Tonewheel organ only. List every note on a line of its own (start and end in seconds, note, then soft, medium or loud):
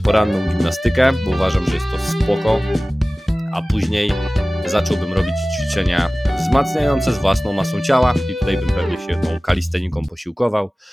0.05 0.73 G3 medium
0.05 0.74 D4 medium
0.05 0.74 F#4 medium
1.93 2.11 G3 medium
1.93 2.12 D4 medium
1.93 2.12 F#4 medium
2.21 2.89 G3 medium
2.21 2.90 D4 medium
2.21 2.90 F#5 medium
3.02 3.27 D5 medium
3.29 3.54 E5 medium
3.56 3.81 G5 medium
3.82 4.08 A5 medium
4.09 4.27 G3 medium
4.09 4.27 D4 medium
4.09 4.28 F#4 loud
4.09 4.35 A5 medium
4.35 5.04 G3 medium
4.35 5.05 D4 medium
4.35 5.05 F#4 medium
6.25 6.43 G3 medium
6.25 6.43 D4 medium
6.25 6.44 F#4 medium
6.52 7.21 G3 medium
6.52 7.22 D4 medium
6.52 7.22 F#4 medium
8.41 8.59 G3 medium
8.41 8.60 D4 medium
8.41 8.60 F#4 medium
8.68 9.37 G3 medium
8.68 9.37 D4 medium
8.68 9.38 G4 medium